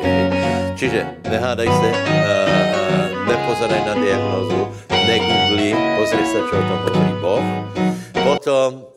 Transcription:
0.02 F#2 C#3 E3 A#3 C#4 F#4 A#4
0.30 C#4 A#4
0.42 C#3 E3 A#3 C#4 F#4
0.83 E2 C#3 E3 A#3 C#4 F#4
1.24 F#2 C#3 E3 A#3 C#4 F#4
1.65 G#2 D#3 F#3 B3 D#4 G#4 B4
1.92 C#4 C#5
2.06 D#3 F#3 B3 D#4 G#4 D#5
2.45 D#2 D#3 F#3 B3 D#4 G#4 D#5
2.73 F#4 C#5
2.88 D#3 F#3 B3 D#4 G#4
3.12 B3 B4
3.26 C#2 C#3 G#3 B3 F4 G#4
3.69 C#3 G#3 B3 F4 G#4
3.94 B3 B4
4.09 G#1 C#3 G#3 B3 F4 G#4
4.49 C#3 G#3 B3 F4 G#4
4.89 F#2 C#3 E3 A#3 C#4 F#4 A#4 F#5
5.19 A#4 F#5
5.29 C#3 E3 A#3 C#4 F#4
5.58 F#4 E5
5.70 C#2 C#3 E3 A#3 C#4 E4 F#4 D#5
6.12 C#3 E3 A#3 C#4 E4 F#4 C#5
6.39 B3 B4
6.52 G#2 D#3 F#3 B3 D#4 G#4
6.94 D#3 F#3 B3 D#4 G#4
7.34 G#1 D#3 F#3 B3 D#4 G#4
7.75 A#1 D#3 F#3 B3 D#4 G#4
8.14 B1 B2 F#3 A#3 D#4 F#4 A#4 F#5

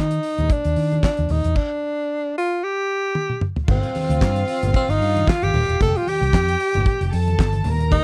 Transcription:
Already playing: D#3
0.00 D#4
0.11 closed hi-hat
0.23 open hi-hat
0.38 D#2, closed hi-hat, low conga
0.50 D4, kick, closed hi-hat
0.65 D#2, closed hi-hat
0.76 D#3, open hi-hat
0.91 closed hi-hat, high conga
1.03 D4, kick, snare, clap
1.17 D#2, closed hi-hat, high conga
1.29 D#2 D#4, open hi-hat, low conga
1.44 E2, closed hi-hat
1.55 D4, kick, crash
2.38 F4
2.64 G4
3.15 high tom
3.30 mid tom
3.41 mid tom
3.56 floor tom
3.68 G1 C4 F4 F5, kick, crash, muted conga, low conga
3.83 closed hi-hat
3.95 open hi-hat, high conga
4.09 D2, closed hi-hat
4.21 G2, kick, snare, clap
4.36 closed hi-hat, muted conga
4.48 open hi-hat
4.62 G1, closed hi-hat, low conga
4.74 C4, kick, closed hi-hat, muted conga
4.88 G1 D#4, closed hi-hat, muted conga
5.01 G2, open hi-hat
5.16 closed hi-hat, high conga
5.28 F4, kick, snare, clap, muted conga
5.42 G1 G4, closed hi-hat, muted conga, high conga
5.54 D#1, open hi-hat, low conga
5.68 E1, closed hi-hat
5.81 F1 G4 A4 G5, kick, closed hi-hat, muted conga, low conga
5.96 F4, closed hi-hat
6.07 G4, open hi-hat, high conga
6.21 C2, closed hi-hat
6.33 F2, kick, snare, clap
6.48 closed hi-hat
6.60 open hi-hat
6.74 G1, closed hi-hat, low conga
6.86 kick, closed hi-hat, muted conga
6.99 F1, closed hi-hat, muted conga
7.12 F2 A4 A5, open hi-hat
7.27 closed hi-hat, high conga
7.38 G1, kick, snare, clap, muted conga
7.53 closed hi-hat, high conga
7.64 D#2 A#4 A#5, open hi-hat, low conga
7.80 closed hi-hat
7.91 D#4, kick, closed hi-hat, muted conga, low conga

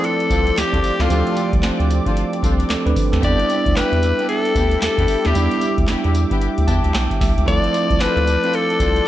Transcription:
Already playing: F3 A3 C4 E4 D5 D6
0.04 A4, closed hi-hat
0.20 closed hi-hat
0.30 C2 C4 D4 F4 A4, kick, closed hi-hat, tambourine
0.47 closed hi-hat
0.57 D2 G4, snare, clap, closed hi-hat, tambourine
0.72 D2 C4 D4 F4 A4, kick, closed hi-hat
0.84 open hi-hat, tambourine
0.99 C#2 C4 D4 F4 A4, snare, closed hi-hat
1.09 D2 F3 A3 C4 D4 F4 G4 A4, closed hi-hat, tambourine
1.27 closed hi-hat
1.37 closed hi-hat, tambourine
1.53 C2, kick, closed hi-hat
1.62 C4 D4 F4 A4, snare, clap, closed hi-hat, tambourine
1.80 D2, closed hi-hat
1.90 closed hi-hat, tambourine
2.05 C4 D4 F4 A4, kick, closed hi-hat
2.17 closed hi-hat
2.33 closed hi-hat
2.43 C2 C4 D4 F4 A4, kick, closed hi-hat, tambourine
2.60 closed hi-hat
2.70 D2 C4 A4, snare, clap, closed hi-hat, tambourine
2.86 D2 D4 B4, closed hi-hat
2.96 kick, open hi-hat, tambourine
3.12 D#2 C4 A4, snare, closed hi-hat
3.21 G3 B3 D4 E4 G4 D5 E5 D6, kick, closed hi-hat, tambourine
3.40 closed hi-hat
3.50 closed hi-hat, tambourine
3.66 D2, kick, closed hi-hat
3.76 B3 D4 E4 G4 B4, snare, clap, closed hi-hat, tambourine
3.92 E2, closed hi-hat
4.03 closed hi-hat, tambourine
4.18 B3 D4 E4 G4, closed hi-hat
4.29 A4, closed hi-hat
4.45 closed hi-hat
4.55 D2 B3 D4 E4 G4, kick, closed hi-hat, tambourine
4.71 closed hi-hat
4.82 E2 A4, snare, clap, closed hi-hat, tambourine
4.98 E2 B3 D4 E4 G4, kick, closed hi-hat
5.08 open hi-hat, tambourine
5.25 D#2 B3 D4 E4 G4, snare, closed hi-hat
5.34 E2 G3 B3 D4 E4 G4, closed hi-hat, tambourine
5.51 closed hi-hat
5.61 closed hi-hat, tambourine
5.78 D2, kick, closed hi-hat
5.88 B3 D4 E4 G4, snare, clap, closed hi-hat, tambourine
6.04 E2, closed hi-hat
6.14 closed hi-hat, tambourine
6.30 B3 D4 E4 G4, kick, closed hi-hat
6.42 closed hi-hat
6.58 D2, closed hi-hat
6.67 E2 B3 D4 E4 G4 A5, kick, closed hi-hat, tambourine
6.84 D2, closed hi-hat
6.94 B1 G5, snare, clap, closed hi-hat, tambourine
7.11 kick, closed hi-hat
7.21 C2 E5, kick, snare, open hi-hat, tambourine
7.37 C#2, closed hi-hat
7.46 D2 F3 A3 C4 D4 E4 F4 A4 D5 A5, kick, closed hi-hat, tambourine
7.64 closed hi-hat
7.74 closed hi-hat, tambourine
7.90 C2, kick, closed hi-hat
8.00 D2 C4 D4 F4 A4 B4, snare, clap, closed hi-hat, tambourine
8.16 D2, closed hi-hat
8.27 closed hi-hat, tambourine
8.43 C4 D4 F4 A4, closed hi-hat
8.54 A4, closed hi-hat
8.70 closed hi-hat
8.80 C2 C4 D4 F4 A4, kick, closed hi-hat, tambourine
8.96 closed hi-hat

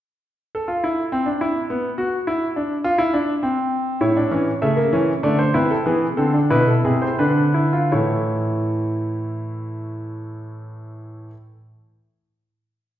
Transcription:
0.55 A4
0.68 F4
0.84 E4
1.12 C4
1.26 D4
1.41 E4
1.70 B3
1.98 F#4
2.27 E4
2.56 D4
2.84 F4
2.98 E4
3.14 D4
3.43 C4
4.01 A2 E4 C#5
4.17 D4
4.31 E3 C#4
4.62 C#3 A3 E5
4.76 A#3
4.93 E3 C#4
5.23 D3 A3 D5
5.39 C5
5.54 C3 E4 B4
5.70 A4
5.86 E3 B3 G#4
6.17 D3 C4 A4
6.34 D4
6.50 B2 E4 B4
6.67 A4
6.84 C3 G#4
7.02 C5
7.19 D3 D4 B4
7.54 E4
7.73 F4
7.92 A2 E3 A3 E4 C#5

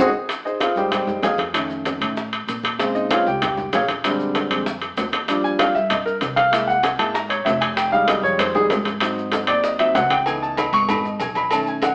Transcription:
0.29 high bongo, high conga, high timbale, maracas
0.45 D#4 G#4 C5 D#5, high conga, maracas
0.60 F4 G#4 C5 F5, high bongo, high conga, high timbale, maracas
0.76 F2 G3 G#3 D#4 G4 C5 D#5 G5, high bongo, high conga, maracas
0.92 G4 C5 D#5 G5, high bongo, high conga, low conga, high timbale, maracas
1.07 high bongo, high conga, low conga, maracas
1.23 F2 G#4 D#5 F5 G#5, high bongo, low bongo, high conga, high timbale, low timbale, maracas
1.38 high bongo, high conga, high timbale, maracas
1.53 D#3 A3 C#4, high bongo, high conga, high timbale, maracas
1.70 high conga, maracas
1.85 high bongo, high conga, high timbale, maracas
2.01 A2 D#3 A3 C#4, high bongo, high conga, high timbale, maracas
2.16 high bongo, high conga, maracas
2.33 high bongo, high conga, high timbale, maracas
2.47 A#2, high bongo, low bongo, high conga, high timbale, maracas
2.63 high bongo, high conga, high timbale, maracas
2.79 C#3 G#3 C4, high bongo, high conga, high timbale, maracas
2.95 D#4 D#5, high conga, maracas
3.11 F4 C5 C#5 F5, high bongo, high conga, high timbale, maracas
3.26 C#2 G4 G5, high bongo, high conga, maracas
3.42 G4 G5, high bongo, high conga, low conga, high timbale, maracas
3.57 high bongo, high conga, low conga, maracas
3.73 A#1 G#4 C#5 F5 G#5, high bongo, low bongo, high conga, high timbale, low timbale, maracas
3.88 high bongo, high conga, high timbale, maracas
4.04 D3 G3 G#3 C4, high bongo, high conga, high timbale, maracas
4.20 high conga, maracas
4.35 high bongo, high conga, high timbale, maracas
4.51 F2 D3 G3 G#3 C4, high bongo, high conga, high timbale, maracas
4.66 high bongo, high conga, maracas
4.82 high bongo, high conga, high timbale, maracas
4.97 D#2, high bongo, low bongo, high conga, high timbale, low timbale, maracas
5.12 high bongo, high conga, high timbale, maracas
5.28 F3 G3 D4, high bongo, high conga, high timbale, maracas
5.44 G#5, high conga, maracas
5.59 F5, high bongo, high conga, high timbale, maracas
5.75 G2 E5, high bongo, high conga, maracas
5.90 D#5, high bongo, high conga, low conga, high timbale, maracas
6.06 A#4, high bongo, high conga, maracas
6.21 C2, high bongo, low bongo, high conga, high timbale, maracas
6.36 F5, high bongo, high conga, high timbale, maracas
6.52 G#3 A#3 E4 E5, high bongo, high conga, high timbale, maracas
6.68 F#5, high conga, maracas
6.83 G#5, high bongo, high conga, high timbale, maracas
6.99 G#1 G#3 A#3 E4 A5, high bongo, high timbale, maracas
7.14 A#5, high bongo, high conga, maracas
7.29 C#5, high bongo, high conga, high timbale, maracas
7.45 F1 E5, high bongo, low bongo, high conga, high timbale, low timbale, maracas
7.61 G#5, high bongo, high timbale, maracas
7.77 G5, high bongo, high conga, high timbale, maracas
7.91 G3 G#3 D#4 F5, high conga, maracas
8.08 D#5, high bongo, high conga, high timbale, maracas
8.23 F2 C#5, high bongo, high conga, maracas
8.39 C5, high bongo, high conga, low conga, high timbale, maracas
8.54 G3 G#3 D#4 G#4, high bongo, high conga, low conga, maracas
8.70 G#2, high bongo, low bongo, high conga, high timbale, low timbale, maracas
8.85 high bongo, high conga, high timbale, maracas
9.00 F#3 C4 D#4, high bongo, high conga, high timbale, maracas
9.18 high conga, maracas
9.32 high bongo, high conga, high timbale, maracas
9.47 D#2 D5, high bongo, high conga, high timbale, maracas
9.64 D#5, high bongo, high conga, maracas
9.79 F#3 C4 D#4 E5, high bongo, high conga, high timbale, maracas
9.95 C#2 F#5, high bongo, low bongo, high conga, high timbale, low timbale, maracas
10.10 G5, high bongo, high conga, high timbale, maracas
10.26 E3 B3 D#4 G#5, cowbell, high conga, low agogo, maracas
10.42 A5, high conga, maracas
10.57 B5, cowbell, high conga, low agogo, maracas
10.72 G#1 C#6, high conga, low agogo, maracas
10.89 E3 B3 D#4 B5, cowbell, high conga, low conga, low agogo, maracas
11.05 D#5, high conga, maracas
11.19 B1 G#5, cowbell, high conga, low agogo, maracas
11.35 B5, cowbell, high conga, low agogo, maracas
11.51 D#3 A3 C#4 A5, cowbell, high conga, low agogo, maracas
11.67 G#5, high conga, maracas
11.82 F#5, cowbell, high conga, low agogo, maracas

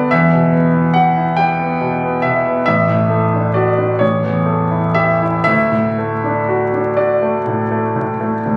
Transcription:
Already playing: D3 B3 D4 G4 D5 E5
0.11 E2 E5
0.33 B2
0.52 B3
0.74 E4
0.94 G4 F#5
1.17 E4
1.36 G4 G5
1.59 B3
1.81 B2
2.03 B3
2.22 B2 E5
2.46 B3
2.66 A1 E5
2.89 A2
3.10 A3
3.34 D4
3.54 F#4 D5
3.78 D4
3.99 A1 C#5
4.24 E2
4.46 A3
4.71 E4
4.94 G4 E5
5.22 E4
5.44 D2 E5
5.72 A2
5.98 A3
6.24 D4
6.48 F#4
6.74 D4
6.97 F#4 D5
7.22 A3
7.47 A2
7.71 A3
7.96 A2
8.20 A3
8.46 D2

